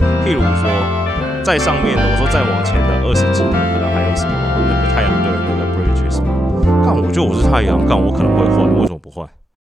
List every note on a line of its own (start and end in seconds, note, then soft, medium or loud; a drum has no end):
0.00 0.36 E2 medium
0.00 0.27 C3 medium
0.00 0.28 G3 soft
0.00 0.28 A#3 medium
0.00 0.37 A#3 medium
0.00 0.37 E4 medium
0.00 0.28 E4 medium
0.00 0.37 G4 medium
0.00 0.37 C5 medium
0.39 1.13 F2 medium
0.39 0.67 F3 soft
0.39 0.68 A3 soft
0.39 0.64 D4 medium
0.39 0.68 D4 soft
0.39 0.68 G4 soft
0.39 0.64 A4 medium
0.39 0.65 C5 medium
0.39 0.64 F5 medium
0.65 1.02 D4 medium
0.65 1.02 A4 medium
0.65 1.02 C5 medium
0.65 1.02 E5 medium
0.78 1.06 F3 medium
0.78 1.06 A3 medium
0.78 1.07 D4 medium
0.78 1.07 G4 medium
1.06 1.17 C4 medium
1.06 1.18 G4 medium
1.06 1.17 A4 medium
1.06 1.17 D5 medium
1.16 1.78 D2 medium
1.16 1.45 D3 soft
1.16 1.45 A3 soft
1.16 1.43 F#4 medium
1.16 1.43 C5 medium
1.20 1.43 A3 medium
1.20 1.46 C4 soft
1.20 1.43 D4 medium
1.20 1.46 F#4 medium
1.57 1.84 D3 medium
1.57 1.84 A3 medium
1.57 1.93 C4 medium
1.57 1.84 C4 medium
1.57 1.93 F#4 medium
1.57 1.85 F#4 medium
1.57 1.93 A4 medium
1.57 1.93 D5 medium
1.81 2.32 G3 medium
1.81 2.32 A3 medium
1.81 2.32 A#3 soft
1.81 2.32 D4 medium
1.81 2.32 F4 medium
1.81 muted upright bass stroke soft
1.95 2.32 G1 medium
1.95 2.23 G2 soft
1.95 2.24 F3 soft
1.95 2.24 A#3 medium
1.95 2.24 D4 medium
1.95 2.20 F4 medium
1.95 2.20 A#4 medium
1.95 2.20 D5 medium
1.95 2.20 G5 loud
2.24 2.59 D4 medium
2.24 2.59 G4 medium
2.24 2.59 A#4 medium
2.24 2.59 F5 medium
2.34 2.70 G2 medium
2.34 2.62 G2 medium
2.34 2.63 F3 medium
2.34 2.63 A#3 medium
2.34 2.63 D4 medium
2.62 2.74 C4 medium
2.62 2.74 F4 medium
2.62 2.73 A4 medium
2.62 2.74 E5 medium
2.73 3.09 C2 medium
2.73 3.01 C3 soft
2.73 3.02 G3 soft
2.73 3.00 A#3 medium
2.73 3.02 A#3 soft
2.73 3.00 E4 medium
2.73 3.00 G4 medium
2.73 3.00 D5 medium
2.78 3.03 E4 soft
3.12 3.48 F#2 medium
3.12 3.40 C3 medium
3.12 3.40 G3 medium
3.12 3.40 A#3 medium
3.12 3.50 A#3 medium
3.12 3.49 E4 medium
3.12 3.41 E4 medium
3.12 3.49 G4 medium
3.12 3.49 C5 medium
3.38 3.87 G3 medium
3.38 3.88 A3 medium
3.38 3.88 C4 soft
3.38 3.88 E4 soft
3.38 3.88 F4 medium
3.52 4.12 F2 medium
3.52 3.79 F3 soft
3.52 3.80 A3 soft
3.52 3.76 C4 medium
3.52 3.80 E4 soft
3.52 3.76 G4 medium
3.52 3.81 G4 soft
3.52 3.76 A4 medium
3.52 3.76 F5 loud
3.79 4.16 C4 medium
3.79 4.16 G4 medium
3.79 4.16 A4 medium
3.79 4.17 E5 loud
3.92 4.18 F3 medium
3.92 4.19 A3 medium
3.92 4.19 E4 medium
3.92 4.19 G4 medium
4.17 4.29 E2 medium
4.17 6.24 C4 medium
4.17 6.24 G4 medium
4.17 6.24 A4 medium
4.17 6.25 F5 medium
4.29 5.03 C2 medium
4.29 4.57 F3 soft
4.29 4.57 A3 medium
4.29 4.57 E4 soft
4.29 4.58 G4 medium
4.56 4.67 G3 medium
4.56 4.67 A3 medium
4.56 4.67 C4 medium
4.56 4.68 E4 medium
4.56 4.68 F4 medium
4.70 4.96 F3 medium
4.70 4.97 A3 medium
4.70 4.97 E4 medium
4.70 4.97 G4 medium
5.07 5.81 F2 medium
5.07 5.35 F3 medium
5.07 6.16 G3 medium
5.07 6.16 A3 medium
5.07 5.35 A3 medium
5.07 6.16 C4 medium
5.07 5.36 E4 medium
5.07 6.16 F4 medium
5.07 6.16 G4 soft
5.07 5.36 G4 medium
5.46 5.73 F3 medium
5.46 5.74 A3 medium
5.46 5.74 E4 medium
5.46 5.75 G4 medium
5.85 6.46 C2 medium
5.85 6.13 F3 soft
5.85 6.13 A3 medium
5.85 6.14 E4 medium
5.85 6.14 G4 medium
6.11 6.23 E3 medium
6.11 6.22 G3 medium
6.11 6.23 A#3 medium
6.11 6.23 D4 medium
6.23 6.52 F3 medium
6.23 6.49 G3 medium
6.23 6.49 A3 medium
6.23 6.52 A3 medium
6.23 6.49 C4 medium
6.23 6.50 E4 medium
6.23 6.52 E4 medium
6.23 6.53 G4 medium
6.50 6.62 F#2 medium
6.50 6.63 E3 medium
6.50 6.63 A3 medium
6.50 6.62 C4 medium
6.50 6.63 G4 medium
6.63 7.37 F2 medium
6.63 6.90 F3 soft
6.63 6.99 F3 medium
6.63 6.99 C4 medium
6.63 6.91 C4 soft
6.63 6.99 D4 medium
6.63 6.91 D4 soft
6.63 6.99 A4 medium
6.63 6.92 A4 soft
7.02 7.29 F3 medium
7.02 7.30 C4 medium
7.02 7.30 D4 medium
7.02 7.30 A4 medium
7.29 7.40 A3 medium
7.29 7.40 C4 medium
7.29 7.40 D4 medium
7.29 7.40 F4 medium
7.40 8.14 C2 medium
7.40 7.68 F3 soft
7.40 7.53 F3 medium
7.40 7.53 A3 medium
7.40 7.69 C4 soft
7.40 7.53 C4 medium
7.40 7.53 D4 medium
7.40 7.69 D4 medium
7.40 7.69 A4 medium
7.67 7.79 D3 medium
7.67 7.79 F3 medium
7.67 7.78 G3 medium
7.67 7.78 A3 medium
7.67 7.79 A3 medium
7.67 7.78 C4 medium
7.67 7.79 C4 medium
7.67 7.79 D4 medium
7.67 7.79 F4 medium
7.79 8.07 F3 medium
7.79 8.06 F3 medium
7.79 8.05 A3 medium
7.79 8.06 C4 medium
7.79 8.07 C4 medium
7.79 8.06 D4 medium
7.79 8.08 D4 medium
7.79 8.08 A4 medium
8.07 8.19 F3 medium
8.07 8.19 A3 medium
8.07 8.18 C4 medium
8.07 8.19 E4 medium
8.18 8.87 G#1 medium
8.18 8.46 G#2 soft
8.18 8.87 F#3 medium
8.18 8.47 F#3 soft
8.18 8.87 A#3 medium
8.18 8.87 C4 medium
8.18 8.47 C4 medium
8.18 8.87 D#4 loud
8.23 8.48 F4 medium
8.57 8.85 G#2 medium
8.57 8.85 F#3 medium
8.57 8.81 G3 medium
8.57 8.81 B3 medium
8.57 8.86 C4 medium
8.57 8.81 C#4 medium
8.57 8.81 E4 medium
8.57 8.86 F4 medium
8.57 8.81 F#4 medium
8.83 8.87 F#3 medium
8.83 8.87 A#3 soft
8.83 8.87 C4 medium
8.83 8.87 F4 medium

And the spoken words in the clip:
譬如说，在上面的，我说再往前的二十级的，可能还有什么那个太阳队的那个 Bridges 嘛？干，我觉得我是太阳，干，我可能会换，为什么不换？